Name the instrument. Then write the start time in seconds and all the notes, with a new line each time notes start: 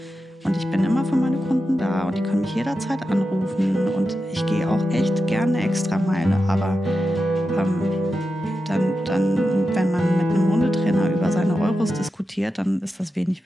nylon-string guitar
Already playing: E3 G#3 B3
0.45 E3
0.78 G3
1.12 G3 B3
1.45 B3
1.78 G3 B3
2.12 G3
2.43 D#3
2.76 A3
3.08 A3 B3
3.41 B3
3.74 A3 B3
4.06 A3
4.36 E3
4.68 G3
4.98 G3 B3
5.29 B3
5.61 G3 B3
5.93 G3
6.24 G2
6.54 G3
6.85 E3 B3
7.17 E3
7.49 E3 B3
7.80 G3
8.12 D#3
8.43 A3
8.74 A3 B3
9.06 B3
9.36 A3 B3
9.68 A3
9.98 E3
10.29 G#3
10.61 G#3 B3
10.93 B3
11.24 G#3 B3
11.57 G#3
11.89 D3